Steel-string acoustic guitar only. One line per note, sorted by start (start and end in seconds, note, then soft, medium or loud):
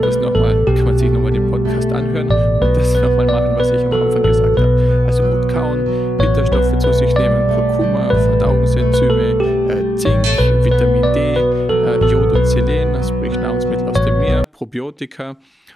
0.00 0.66 B2 medium
0.00 1.31 G3 soft
0.00 0.34 A3 soft
0.35 0.98 A3 soft
0.67 2.61 B2 medium
1.00 1.64 A3 soft
1.32 1.96 G3 soft
1.65 2.28 A3 soft
1.98 2.69 G3 soft
2.29 2.69 A3 soft
2.63 4.56 B2 medium
2.94 3.58 B3 soft
3.27 3.90 F#3 soft
3.58 4.23 B3 soft
3.91 5.21 F#3 soft
4.24 4.88 B3 soft
4.57 6.50 B2 medium
4.89 5.54 B3 soft
5.22 5.85 F#3 soft
5.54 6.18 B3 soft
5.86 6.57 F#3 soft
6.19 6.84 B3 soft
6.52 8.45 B2 medium
6.84 7.47 A3 soft
7.17 7.80 G3 soft
7.49 8.13 A3 soft
7.81 9.10 G3 soft
8.14 8.78 A3 soft
8.46 10.38 B2 medium
8.79 9.42 A3 soft
9.11 9.74 G3 soft
9.44 10.07 A3 soft
9.75 10.07 G3 soft
10.08 10.24 G3 soft
10.24 10.46 A3 soft
10.40 12.33 B2 medium
10.71 11.36 B3 soft
11.04 11.68 F#3 soft
11.37 12.01 B3 soft
11.69 12.98 F#3 soft
12.01 12.67 B3 soft
12.34 14.27 B2 medium
12.67 13.32 B3 soft
12.99 13.64 F#3 soft
13.32 13.96 B3 soft
13.65 14.36 F#3 soft
13.97 14.44 B3 soft
14.28 14.44 B2 medium